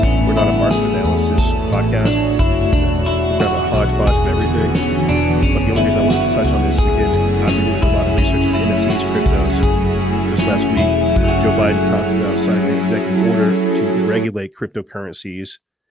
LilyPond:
<<
  \new Staff \with { instrumentName = "Clean electric guitar" } { \time 4/4 \key fis \minor \tempo 4 = 88 cis'8 e'8 gis'4 a'4 d'8 e'8 | d'8 e'8 fis'4 gis'4 cis'8 d'8 | cis'8 e'8 fis'4 gis'4 cis'8 e'8 | cis'8 e'8 fis'4 gis'4 cis'8 e'8 |
<fis a cis' fis'>1 | }
  \new Staff \with { instrumentName = "Ambient pad" } { \time 4/4 \key fis \minor <a fis' cis''>1 | <d e b gis'>1 | <fis a cis' e'>1~ | <fis a cis' e'>1 |
<fis cis' e' gis' a'>1 | }
  \new Staff \with { instrumentName = "Picked electric bass" } { \clef bass \time 4/4 \key fis \minor a,,4. e,4 a,,4 fis,,8 | e,,4. b,,8 e,,4. e,,8 | fis,,4. cis,4 fis,,4 e,,8 | fis,,4. cis,8 fis,,4. e,,8 |
fis,,1 | }
  \new DrumStaff \with { instrumentName = "Drums" } \drummode { \time 4/4 <hh bd>8 hh8 <hh sn>8 hh8 <hh bd>8 hh8 <hh sn>8 <hh bd>8 | <hh bd>8 hh8 <hh sn>8 hh8 <hh bd>8 hh8 <hh sn>8 hh8 | <hh bd>8 hh8 <hh sn>8 hh8 <hh bd>8 hh8 <hh sn>8 <hh bd>8 | <hh bd>8 hh8 <hh sn>8 <hh bd>8 <hh bd>8 hh8 <hh sn>8 hh8 |
<cymc bd>4 r4 r4 r4 | }
>>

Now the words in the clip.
we're not a market analysis podcast. we're kind of a hodgepodge of everything. But the only reason I wanted to touch on this is again, I've been doing a lot of research in NFTs, cryptos. Just last week, Joe Biden talked about signing an executive order to regulate cryptocurrencies